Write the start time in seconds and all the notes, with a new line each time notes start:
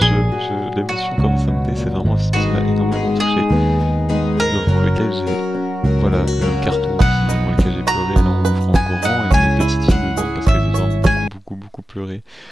Already playing: F#3
0.01 A#1 A#2 G#4
0.32 F#4
0.89 F#3 F#4
1.18 C#2 C#4
1.47 B2
1.76 A#2
2.05 G#1 G#2
2.33 G#2 D#3 G#3 B3 D#4 F#4 G#4
2.92 G#2 D#3 G#3 B3 D#4 G#4
3.20 D#4 G#4
3.50 D#2 G#3 B3 D#4 G#4
3.79 D#3 G#3 B3 D#4 G#4
4.09 G#2 D#3 G#3 B3 D#4 G#4
4.37 G#2 G#3 B3 D#4 G#4 A#4
4.67 F#1 F#3 C#4 F#4 A#4
4.97 F#4
5.26 F#3 C#4 F#4 A#4
5.54 C#4
5.84 C#2 F#3 C#4 F#4 A#4
6.12 C#4 D#4 F#4 A#4
6.27 F#4
6.41 C#3 F#3 C#4 F#4 A#4
6.70 C#4 F#4 A#4
6.99 B1 B2 D#3 F#3 B3 D#4 B4 F#5, kick, crash, shaker
7.29 F#3 B3 D#4 B4, shaker
7.57 F#3 B3 D#4 B4, kick, snare, shaker
7.87 F#3 B3 D#4 F#4 B4 A#5, shaker
8.16 F#2 B3, kick, shaker
8.45 B4, shaker
8.61 shaker
8.74 B3 D#4 B4 G#5, kick, snare, shaker
9.03 F#3 B3 D#4 B4 F#5, shaker
9.31 C#2 C#3 G#3 C#4 E4 G#4 G#5, kick, shaker
9.60 C#4 E4 G#4, shaker
9.88 G#3 C#4 E4 G#4 F#5, kick, snare, shaker
10.17 C#4 E4 G#4, shaker
10.47 G#1 C#4 E5, kick, shaker
10.74 C#5, shaker
10.91 shaker
11.04 G#3 C#4 E4 G#4 G#5, kick, snare, shaker